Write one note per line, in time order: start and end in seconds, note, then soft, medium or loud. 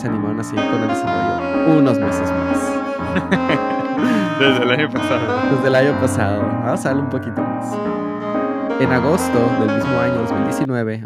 0.08 0.50 A#1 medium
0.57 0.91 G#3 soft
0.57 0.91 A#3 soft
0.57 0.91 C4 soft
0.57 0.91 C#4 soft
0.57 0.87 D#4 medium
0.57 0.91 D#4 medium
0.89 1.03 F4 medium
1.05 1.47 F1 medium
1.05 1.41 F4 medium
1.39 1.87 C#4 medium
1.52 1.87 G#3 medium
1.52 1.87 A#3 soft
1.52 1.88 C4 soft
1.52 1.88 C#4 soft
1.52 1.88 D#4 medium
1.88 3.29 C#4 medium
2.02 2.44 F1 medium
2.02 2.44 F2 medium
2.50 2.85 G#3 soft
2.50 2.85 A#3 soft
2.50 2.85 C4 soft
2.50 2.85 C#4 soft
2.50 2.85 D#4 medium
2.99 3.41 F1 medium
3.34 3.93 C4 medium
3.48 3.82 G#3 soft
3.48 3.82 A#3 soft
3.48 3.82 C4 soft
3.48 3.82 C#4 soft
3.48 3.83 D#4 medium
3.97 4.39 A#1 medium
3.97 4.71 D#4 medium
4.45 4.80 A#2 medium
4.45 4.80 G3 soft
4.45 4.80 C4 soft
4.45 4.80 D#4 medium
4.95 5.37 G1 medium
4.95 5.26 D#4 medium
5.29 5.73 C4 medium
5.42 5.77 A#2 soft
5.42 5.77 G3 soft
5.42 5.77 C4 soft
5.42 5.77 D#4 medium
5.76 6.36 C4 medium
5.91 6.34 G1 medium
5.91 6.33 G2 medium
6.40 6.74 A#2 soft
6.40 6.75 G3 soft
6.40 6.75 C4 soft
6.40 6.74 D#4 medium
6.88 7.31 G1 medium
7.37 7.71 A#2 soft
7.37 7.72 G3 soft
7.37 7.71 C4 soft
7.37 7.72 D#4 medium
7.72 8.16 G#3 medium
7.85 8.28 A#1 medium
8.20 8.65 G#3 medium
8.34 8.69 G#3 soft
8.34 8.69 A#3 soft
8.34 8.69 C4 soft
8.34 8.69 C#4 soft
8.34 8.69 D#4 medium
8.70 9.21 A#3 medium
8.84 9.26 F1 medium
8.84 9.26 F2 medium
9.19 9.66 C4 medium
9.33 9.67 G#3 soft
9.33 9.67 A#3 soft
9.33 9.67 C4 soft
9.33 9.67 C#4 soft
9.33 9.67 D#4 medium
9.68 9.81 C#4 medium
9.80 10.23 F1 medium
9.80 10.19 C#4 medium
10.18 10.65 A#3 medium
10.30 10.64 G#3 medium
10.30 10.64 A#3 soft
10.30 10.64 C4 soft
10.30 10.65 C#4 soft
10.30 10.65 D#4 medium